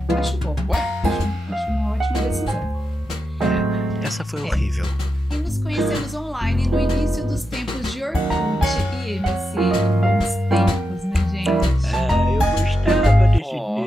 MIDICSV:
0, 0, Header, 1, 5, 480
1, 0, Start_track
1, 0, Tempo, 473560
1, 734, Time_signature, 4, 2, 24, 8
1, 13565, End_track
2, 0, Start_track
2, 0, Title_t, "Grand piano"
2, 0, Program_c, 0, 0
2, 88, Note_on_c, 0, 53, 66
2, 88, Note_on_c, 0, 56, 58
2, 92, Note_on_c, 0, 59, 59
2, 97, Note_on_c, 0, 65, 74
2, 236, Note_off_c, 0, 53, 0
2, 236, Note_off_c, 0, 56, 0
2, 238, Note_off_c, 0, 59, 0
2, 241, Note_off_c, 0, 65, 0
2, 751, Note_on_c, 0, 82, 82
2, 762, Note_on_c, 0, 77, 61
2, 1038, Note_off_c, 0, 82, 0
2, 1052, Note_on_c, 0, 53, 53
2, 1057, Note_on_c, 0, 56, 52
2, 1061, Note_on_c, 0, 58, 49
2, 1062, Note_on_c, 0, 60, 61
2, 1066, Note_on_c, 0, 80, 80
2, 1199, Note_off_c, 0, 53, 0
2, 1201, Note_off_c, 0, 56, 0
2, 1203, Note_off_c, 0, 58, 0
2, 1203, Note_off_c, 0, 60, 0
2, 1505, Note_off_c, 0, 80, 0
2, 1527, Note_off_c, 0, 77, 0
2, 1542, Note_on_c, 0, 77, 70
2, 1984, Note_off_c, 0, 77, 0
2, 2030, Note_on_c, 0, 78, 89
2, 2173, Note_on_c, 0, 53, 45
2, 2177, Note_on_c, 0, 56, 43
2, 2184, Note_on_c, 0, 58, 47
2, 2189, Note_on_c, 0, 63, 55
2, 2459, Note_off_c, 0, 53, 0
2, 2461, Note_off_c, 0, 56, 0
2, 2464, Note_off_c, 0, 58, 0
2, 2467, Note_off_c, 0, 63, 0
2, 2468, Note_off_c, 0, 78, 0
2, 2510, Note_on_c, 0, 80, 69
2, 2514, Note_on_c, 0, 72, 50
2, 2948, Note_off_c, 0, 80, 0
2, 3423, Note_off_c, 0, 72, 0
2, 3451, Note_on_c, 0, 54, 74
2, 3452, Note_on_c, 0, 56, 64
2, 3458, Note_on_c, 0, 57, 67
2, 3460, Note_on_c, 0, 60, 79
2, 4062, Note_off_c, 0, 54, 0
2, 4062, Note_off_c, 0, 56, 0
2, 4066, Note_off_c, 0, 57, 0
2, 4067, Note_off_c, 0, 60, 0
2, 5852, Note_on_c, 0, 53, 69
2, 5854, Note_on_c, 0, 56, 67
2, 5858, Note_on_c, 0, 58, 67
2, 5862, Note_on_c, 0, 63, 76
2, 5999, Note_off_c, 0, 53, 0
2, 6000, Note_off_c, 0, 56, 0
2, 6002, Note_off_c, 0, 58, 0
2, 6004, Note_off_c, 0, 63, 0
2, 6809, Note_on_c, 0, 53, 57
2, 6812, Note_on_c, 0, 59, 56
2, 6813, Note_on_c, 0, 56, 56
2, 6822, Note_on_c, 0, 63, 65
2, 7421, Note_off_c, 0, 53, 0
2, 7423, Note_off_c, 0, 56, 0
2, 7423, Note_off_c, 0, 59, 0
2, 7427, Note_off_c, 0, 63, 0
2, 8253, Note_on_c, 0, 39, 45
2, 8254, Note_on_c, 0, 54, 42
2, 8256, Note_on_c, 0, 58, 43
2, 8262, Note_on_c, 0, 61, 40
2, 8263, Note_on_c, 0, 63, 53
2, 8263, Note_on_c, 0, 78, 76
2, 8410, Note_off_c, 0, 78, 0
2, 8416, Note_on_c, 0, 82, 89
2, 8436, Note_on_c, 0, 78, 68
2, 8728, Note_on_c, 0, 80, 90
2, 8742, Note_off_c, 0, 82, 0
2, 8752, Note_on_c, 0, 73, 67
2, 8863, Note_off_c, 0, 39, 0
2, 8863, Note_off_c, 0, 54, 0
2, 8864, Note_off_c, 0, 58, 0
2, 8867, Note_off_c, 0, 61, 0
2, 8868, Note_off_c, 0, 63, 0
2, 9344, Note_off_c, 0, 78, 0
2, 9364, Note_on_c, 0, 78, 81
2, 9383, Note_off_c, 0, 73, 0
2, 9392, Note_off_c, 0, 80, 0
2, 9398, Note_on_c, 0, 73, 61
2, 9697, Note_on_c, 0, 54, 64
2, 9701, Note_on_c, 0, 61, 56
2, 9702, Note_on_c, 0, 58, 61
2, 9707, Note_on_c, 0, 65, 73
2, 9840, Note_on_c, 0, 75, 74
2, 9864, Note_off_c, 0, 78, 0
2, 10163, Note_on_c, 0, 77, 84
2, 10174, Note_off_c, 0, 75, 0
2, 10192, Note_on_c, 0, 70, 60
2, 10304, Note_off_c, 0, 54, 0
2, 10305, Note_off_c, 0, 73, 0
2, 10306, Note_off_c, 0, 61, 0
2, 10307, Note_off_c, 0, 58, 0
2, 10309, Note_off_c, 0, 65, 0
2, 10650, Note_on_c, 0, 55, 66
2, 10652, Note_on_c, 0, 79, 75
2, 10655, Note_on_c, 0, 58, 65
2, 10660, Note_off_c, 0, 70, 0
2, 10661, Note_off_c, 0, 77, 0
2, 10661, Note_on_c, 0, 61, 67
2, 10661, Note_on_c, 0, 65, 82
2, 10675, Note_on_c, 0, 70, 54
2, 10797, Note_off_c, 0, 55, 0
2, 10800, Note_off_c, 0, 58, 0
2, 10802, Note_off_c, 0, 61, 0
2, 10802, Note_off_c, 0, 65, 0
2, 11570, Note_off_c, 0, 79, 0
2, 11581, Note_off_c, 0, 70, 0
2, 11617, Note_on_c, 0, 55, 71
2, 11619, Note_on_c, 0, 58, 66
2, 11621, Note_on_c, 0, 62, 69
2, 11624, Note_on_c, 0, 64, 78
2, 11760, Note_off_c, 0, 55, 0
2, 11761, Note_off_c, 0, 58, 0
2, 11762, Note_off_c, 0, 62, 0
2, 11764, Note_off_c, 0, 64, 0
2, 12095, Note_on_c, 0, 81, 85
2, 12146, Note_off_c, 0, 81, 0
2, 12257, Note_on_c, 0, 82, 100
2, 12282, Note_on_c, 0, 75, 68
2, 12549, Note_off_c, 0, 82, 0
2, 12574, Note_on_c, 0, 80, 94
2, 12584, Note_off_c, 0, 75, 0
2, 12600, Note_on_c, 0, 75, 72
2, 13042, Note_on_c, 0, 53, 77
2, 13044, Note_on_c, 0, 56, 67
2, 13048, Note_on_c, 0, 60, 68
2, 13049, Note_on_c, 0, 63, 86
2, 13192, Note_off_c, 0, 53, 0
2, 13193, Note_off_c, 0, 56, 0
2, 13195, Note_off_c, 0, 60, 0
2, 13196, Note_off_c, 0, 63, 0
2, 13207, Note_on_c, 0, 77, 85
2, 13233, Note_off_c, 0, 80, 0
2, 13242, Note_on_c, 0, 68, 62
2, 13503, Note_off_c, 0, 75, 0
2, 13565, Note_off_c, 0, 68, 0
2, 13565, Note_off_c, 0, 77, 0
2, 13565, End_track
3, 0, Start_track
3, 0, Title_t, "Upright bass"
3, 0, Program_c, 1, 32
3, 0, Note_on_c, 1, 37, 70
3, 691, Note_off_c, 1, 37, 0
3, 734, Note_on_c, 1, 42, 74
3, 1181, Note_off_c, 1, 42, 0
3, 1208, Note_on_c, 1, 41, 62
3, 1658, Note_off_c, 1, 41, 0
3, 1691, Note_on_c, 1, 37, 70
3, 2293, Note_off_c, 1, 37, 0
3, 2331, Note_on_c, 1, 42, 50
3, 2482, Note_off_c, 1, 42, 0
3, 2494, Note_on_c, 1, 45, 55
3, 2643, Note_off_c, 1, 45, 0
3, 2652, Note_on_c, 1, 38, 76
3, 3100, Note_off_c, 1, 38, 0
3, 3132, Note_on_c, 1, 39, 65
3, 3580, Note_off_c, 1, 39, 0
3, 3618, Note_on_c, 1, 33, 70
3, 4536, Note_off_c, 1, 33, 0
3, 4578, Note_on_c, 1, 37, 82
3, 5496, Note_off_c, 1, 37, 0
3, 5538, Note_on_c, 1, 32, 75
3, 6456, Note_off_c, 1, 32, 0
3, 6498, Note_on_c, 1, 29, 80
3, 7253, Note_off_c, 1, 29, 0
3, 7285, Note_on_c, 1, 32, 64
3, 7440, Note_off_c, 1, 32, 0
3, 7450, Note_on_c, 1, 34, 69
3, 7899, Note_off_c, 1, 34, 0
3, 7934, Note_on_c, 1, 38, 63
3, 8381, Note_off_c, 1, 38, 0
3, 8422, Note_on_c, 1, 39, 81
3, 8884, Note_off_c, 1, 39, 0
3, 8895, Note_on_c, 1, 42, 78
3, 9360, Note_off_c, 1, 42, 0
3, 9379, Note_on_c, 1, 41, 74
3, 9842, Note_off_c, 1, 41, 0
3, 9859, Note_on_c, 1, 44, 79
3, 10322, Note_off_c, 1, 44, 0
3, 10341, Note_on_c, 1, 43, 81
3, 10803, Note_off_c, 1, 43, 0
3, 10816, Note_on_c, 1, 41, 78
3, 11109, Note_off_c, 1, 41, 0
3, 11295, Note_on_c, 1, 40, 75
3, 11759, Note_off_c, 1, 40, 0
3, 11772, Note_on_c, 1, 36, 78
3, 12238, Note_off_c, 1, 36, 0
3, 12254, Note_on_c, 1, 29, 89
3, 12718, Note_off_c, 1, 29, 0
3, 12732, Note_on_c, 1, 30, 81
3, 13197, Note_off_c, 1, 30, 0
3, 13213, Note_on_c, 1, 32, 79
3, 13565, Note_off_c, 1, 32, 0
3, 13565, End_track
4, 0, Start_track
4, 0, Title_t, "Muted upright bass strokes"
4, 11128, Note_on_c, 9, 29, 41
4, 11229, Note_off_c, 9, 29, 0
4, 13565, End_track
5, 0, Start_track
5, 0, Title_t, "Drums"
5, 97, Note_on_c, 9, 48, 55
5, 198, Note_off_c, 9, 48, 0
5, 261, Note_on_c, 9, 47, 51
5, 263, Note_on_c, 9, 44, 48
5, 362, Note_off_c, 9, 47, 0
5, 364, Note_off_c, 9, 44, 0
5, 418, Note_on_c, 9, 47, 60
5, 519, Note_off_c, 9, 47, 0
5, 580, Note_on_c, 9, 47, 70
5, 681, Note_off_c, 9, 47, 0
5, 736, Note_on_c, 9, 36, 62
5, 737, Note_on_c, 9, 25, 45
5, 737, Note_on_c, 9, 49, 60
5, 837, Note_off_c, 9, 36, 0
5, 838, Note_off_c, 9, 49, 0
5, 1052, Note_on_c, 9, 36, 70
5, 1055, Note_on_c, 9, 51, 63
5, 1153, Note_off_c, 9, 36, 0
5, 1156, Note_off_c, 9, 51, 0
5, 1216, Note_on_c, 9, 44, 43
5, 1317, Note_off_c, 9, 44, 0
5, 1695, Note_on_c, 9, 36, 29
5, 1696, Note_off_c, 9, 25, 0
5, 1696, Note_on_c, 9, 25, 37
5, 1796, Note_off_c, 9, 36, 0
5, 2176, Note_on_c, 9, 38, 51
5, 2178, Note_on_c, 9, 44, 43
5, 2277, Note_off_c, 9, 38, 0
5, 2279, Note_off_c, 9, 44, 0
5, 2496, Note_on_c, 9, 38, 37
5, 2597, Note_off_c, 9, 38, 0
5, 2654, Note_off_c, 9, 25, 0
5, 2654, Note_on_c, 9, 25, 46
5, 2655, Note_on_c, 9, 36, 29
5, 2756, Note_off_c, 9, 36, 0
5, 3139, Note_on_c, 9, 38, 48
5, 3141, Note_on_c, 9, 44, 55
5, 3240, Note_off_c, 9, 38, 0
5, 3242, Note_off_c, 9, 44, 0
5, 3459, Note_on_c, 9, 38, 33
5, 3561, Note_off_c, 9, 38, 0
5, 3619, Note_on_c, 9, 36, 28
5, 3623, Note_off_c, 9, 25, 0
5, 3623, Note_on_c, 9, 25, 37
5, 3720, Note_off_c, 9, 36, 0
5, 4102, Note_on_c, 9, 38, 51
5, 4104, Note_on_c, 9, 44, 54
5, 4203, Note_off_c, 9, 38, 0
5, 4205, Note_off_c, 9, 44, 0
5, 4418, Note_on_c, 9, 38, 32
5, 4520, Note_off_c, 9, 38, 0
5, 4579, Note_on_c, 9, 36, 29
5, 4583, Note_off_c, 9, 25, 0
5, 4583, Note_on_c, 9, 25, 38
5, 4681, Note_off_c, 9, 36, 0
5, 4896, Note_on_c, 9, 38, 43
5, 4997, Note_off_c, 9, 38, 0
5, 5060, Note_on_c, 9, 38, 47
5, 5062, Note_on_c, 9, 44, 46
5, 5161, Note_off_c, 9, 38, 0
5, 5163, Note_off_c, 9, 44, 0
5, 5377, Note_on_c, 9, 38, 35
5, 5479, Note_off_c, 9, 38, 0
5, 5539, Note_on_c, 9, 36, 30
5, 5543, Note_off_c, 9, 25, 0
5, 5543, Note_on_c, 9, 25, 41
5, 5641, Note_off_c, 9, 36, 0
5, 6023, Note_on_c, 9, 38, 53
5, 6025, Note_on_c, 9, 44, 43
5, 6125, Note_off_c, 9, 38, 0
5, 6127, Note_off_c, 9, 44, 0
5, 6498, Note_on_c, 9, 36, 28
5, 6502, Note_off_c, 9, 25, 0
5, 6502, Note_on_c, 9, 25, 44
5, 6600, Note_off_c, 9, 36, 0
5, 6984, Note_on_c, 9, 38, 46
5, 6986, Note_on_c, 9, 44, 45
5, 7085, Note_off_c, 9, 38, 0
5, 7087, Note_off_c, 9, 44, 0
5, 7622, Note_on_c, 9, 38, 50
5, 7724, Note_off_c, 9, 38, 0
5, 7780, Note_on_c, 9, 38, 70
5, 7881, Note_off_c, 9, 38, 0
5, 7944, Note_on_c, 9, 38, 48
5, 7946, Note_on_c, 9, 44, 44
5, 8045, Note_off_c, 9, 38, 0
5, 8047, Note_off_c, 9, 44, 0
5, 8257, Note_on_c, 9, 36, 65
5, 8258, Note_on_c, 9, 49, 60
5, 8358, Note_off_c, 9, 36, 0
5, 8359, Note_off_c, 9, 49, 0
5, 8420, Note_on_c, 9, 36, 25
5, 8422, Note_off_c, 9, 25, 0
5, 8422, Note_on_c, 9, 25, 38
5, 8422, Note_on_c, 9, 38, 40
5, 8522, Note_off_c, 9, 36, 0
5, 8523, Note_off_c, 9, 38, 0
5, 8738, Note_on_c, 9, 36, 79
5, 8740, Note_on_c, 9, 49, 68
5, 8839, Note_off_c, 9, 36, 0
5, 8842, Note_off_c, 9, 49, 0
5, 8907, Note_on_c, 9, 44, 49
5, 9008, Note_off_c, 9, 44, 0
5, 9382, Note_on_c, 9, 36, 21
5, 9383, Note_off_c, 9, 25, 0
5, 9383, Note_on_c, 9, 25, 34
5, 9383, Note_on_c, 9, 38, 39
5, 9483, Note_off_c, 9, 36, 0
5, 9485, Note_off_c, 9, 38, 0
5, 9862, Note_on_c, 9, 36, 18
5, 9866, Note_on_c, 9, 38, 57
5, 9868, Note_on_c, 9, 44, 45
5, 9964, Note_off_c, 9, 36, 0
5, 9967, Note_off_c, 9, 38, 0
5, 9969, Note_off_c, 9, 44, 0
5, 10341, Note_off_c, 9, 25, 0
5, 10341, Note_on_c, 9, 25, 46
5, 10341, Note_on_c, 9, 36, 21
5, 10341, Note_on_c, 9, 38, 43
5, 10442, Note_off_c, 9, 36, 0
5, 10443, Note_off_c, 9, 38, 0
5, 10818, Note_on_c, 9, 38, 55
5, 10819, Note_on_c, 9, 36, 23
5, 10820, Note_on_c, 9, 44, 46
5, 10919, Note_off_c, 9, 38, 0
5, 10921, Note_off_c, 9, 36, 0
5, 10921, Note_off_c, 9, 44, 0
5, 11299, Note_off_c, 9, 25, 0
5, 11299, Note_on_c, 9, 25, 48
5, 11299, Note_on_c, 9, 36, 21
5, 11299, Note_on_c, 9, 38, 39
5, 11400, Note_off_c, 9, 36, 0
5, 11400, Note_off_c, 9, 38, 0
5, 11777, Note_on_c, 9, 36, 18
5, 11779, Note_on_c, 9, 38, 57
5, 11781, Note_on_c, 9, 44, 52
5, 11878, Note_off_c, 9, 36, 0
5, 11880, Note_off_c, 9, 38, 0
5, 11882, Note_off_c, 9, 44, 0
5, 12091, Note_on_c, 9, 38, 39
5, 12192, Note_off_c, 9, 38, 0
5, 12256, Note_off_c, 9, 25, 0
5, 12256, Note_on_c, 9, 25, 51
5, 12256, Note_on_c, 9, 36, 23
5, 12256, Note_on_c, 9, 38, 40
5, 12357, Note_off_c, 9, 36, 0
5, 12357, Note_off_c, 9, 38, 0
5, 12570, Note_on_c, 9, 49, 68
5, 12572, Note_on_c, 9, 36, 79
5, 12671, Note_off_c, 9, 49, 0
5, 12673, Note_off_c, 9, 36, 0
5, 12737, Note_on_c, 9, 44, 56
5, 12838, Note_off_c, 9, 44, 0
5, 13052, Note_on_c, 9, 38, 39
5, 13153, Note_off_c, 9, 38, 0
5, 13214, Note_on_c, 9, 36, 19
5, 13216, Note_off_c, 9, 25, 0
5, 13216, Note_on_c, 9, 25, 44
5, 13216, Note_on_c, 9, 38, 41
5, 13316, Note_off_c, 9, 36, 0
5, 13317, Note_off_c, 9, 38, 0
5, 13565, Note_off_c, 9, 25, 0
5, 13565, End_track
0, 0, End_of_file